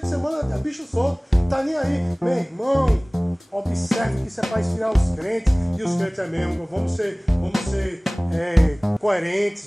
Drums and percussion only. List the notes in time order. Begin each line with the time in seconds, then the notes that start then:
0.04 closed hi-hat
0.30 closed hi-hat
0.55 closed hi-hat
0.81 closed hi-hat
1.07 closed hi-hat
1.32 kick, closed hi-hat
1.58 closed hi-hat
1.84 closed hi-hat
2.10 closed hi-hat
2.37 closed hi-hat
2.62 closed hi-hat
2.88 kick, closed hi-hat
3.13 closed hi-hat
3.40 closed hi-hat
3.65 closed hi-hat
3.91 snare, closed hi-hat
4.17 closed hi-hat
4.43 snare, closed hi-hat
4.69 closed hi-hat
4.95 kick, closed hi-hat
5.21 closed hi-hat
5.47 kick, closed hi-hat
5.72 closed hi-hat
5.98 closed hi-hat
6.24 closed hi-hat
6.51 closed hi-hat
6.77 closed hi-hat
7.03 closed hi-hat
7.28 kick, closed hi-hat
7.54 snare, closed hi-hat
7.80 closed hi-hat
8.06 snare, closed hi-hat
8.32 closed hi-hat
8.57 kick, closed hi-hat
8.83 closed hi-hat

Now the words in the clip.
de semana é bicho solto, tá nem aí. Meu irmão, observe que isso é para esfriar os crentes, e os crentes é mesmo, vamos ser, vamos ser é, coerentes,